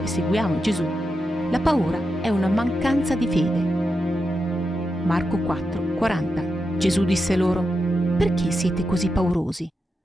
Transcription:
Already playing: synth drone F2 F3, ambient pad F3 D#4 G#4 C5
9.21 synth drone F2 F3

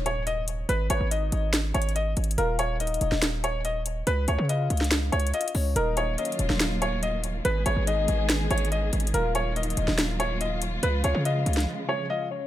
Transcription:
Already playing: 808-style bass D#1, impact
0.06 felt piano C#5, closed hi-hat
0.27 felt piano D#5, closed hi-hat
0.48 closed hi-hat
0.69 808-style bass G#1, felt piano B4, closed hi-hat
0.90 808-style bass G#1, soft synth lead B4, felt piano C#5, closed hi-hat
1.01 808-style bass G#1
1.11 soft synth lead D#5, felt piano D#5, closed hi-hat
1.32 808-style bass G#1, closed hi-hat
1.53 snare, closed hi-hat
1.74 808-style bass G#1, felt piano C#5, closed hi-hat
1.82 closed hi-hat
1.89 closed hi-hat
1.96 felt piano D#5, closed hi-hat
2.17 808-style bass G#1, closed hi-hat, open hi-hat
2.24 closed hi-hat
2.31 closed hi-hat
2.38 808-style bass D#1, felt piano A#4, soft synth lead F5, closed hi-hat
2.59 felt piano C#5, closed hi-hat
2.80 soft synth lead D#5, felt piano D#5, closed hi-hat
2.87 closed hi-hat
2.94 closed hi-hat
3.01 808-style bass D#1, closed hi-hat
3.12 808-style bass D#1, snare
3.22 snare, closed hi-hat
3.44 felt piano C#5, closed hi-hat
3.65 felt piano D#5, closed hi-hat
3.86 closed hi-hat
4.07 808-style bass C#2, felt piano B4, closed hi-hat
4.28 808-style bass C#2, soft synth lead C#5, felt piano C#5, closed hi-hat
4.38 808-style bass C#3
4.49 felt piano D#5, soft synth lead F5, closed hi-hat
4.70 808-style bass C#2, closed hi-hat
4.77 snare, closed hi-hat
4.84 closed hi-hat
4.91 snare, closed hi-hat
5.12 808-style bass C#2, felt piano C#5, closed hi-hat
5.20 closed hi-hat
5.27 closed hi-hat
5.33 felt piano D#5, soft synth lead F5, closed hi-hat
5.41 closed hi-hat
5.48 closed hi-hat
5.55 808-style bass C#2, soft synth lead C#5, open hi-hat
5.76 808-style bass D#1, string section D#3 F#3 A#3 F4, felt piano A#4, soft synth lead D#5, closed hi-hat
5.97 felt piano C#5, closed hi-hat
6.18 soft synth lead C#5, felt piano D#5, closed hi-hat
6.25 closed hi-hat
6.32 closed hi-hat
6.39 808-style bass D#1, closed hi-hat
6.50 808-style bass D#1, snare
6.60 snare, closed hi-hat
6.82 felt piano C#5, closed hi-hat
7.03 felt piano D#5, closed hi-hat
7.24 closed hi-hat
7.45 808-style bass G#1, string section G#3 B3 G#4, felt piano B4, closed hi-hat
7.66 808-style bass G#1, soft synth lead B4, felt piano C#5, closed hi-hat
7.77 808-style bass G#1
7.87 soft synth lead D#5, felt piano D#5, closed hi-hat
8.08 808-style bass G#1, closed hi-hat
8.29 snare, closed hi-hat
8.51 808-style bass G#1, felt piano C#5, closed hi-hat
8.58 closed hi-hat
8.65 closed hi-hat
8.72 felt piano D#5, closed hi-hat
8.93 808-style bass G#1, closed hi-hat, open hi-hat
9.00 closed hi-hat
9.07 closed hi-hat
9.14 808-style bass D#1, string section F#3 A#3 F4, felt piano A#4, soft synth lead F5, closed hi-hat
9.35 felt piano C#5, closed hi-hat
9.56 soft synth lead D#5, felt piano D#5, closed hi-hat
9.63 closed hi-hat
9.70 closed hi-hat
9.77 808-style bass D#1, closed hi-hat
9.88 808-style bass D#1, snare
9.98 snare, closed hi-hat
10.20 felt piano C#5, closed hi-hat
10.41 felt piano D#5, closed hi-hat
10.62 closed hi-hat
10.83 808-style bass C#2, string section C#3 F3 G#3, felt piano B4, closed hi-hat
11.04 808-style bass C#2, soft synth lead C#5, felt piano C#5, closed hi-hat
11.15 808-style bass C#3
11.25 felt piano D#5, soft synth lead F5, closed hi-hat
11.46 808-style bass C#2, closed hi-hat
11.53 snare, closed hi-hat
11.60 closed hi-hat
11.89 felt piano C#5
12.10 felt piano D#5, soft synth lead F5
12.31 soft synth lead C#5

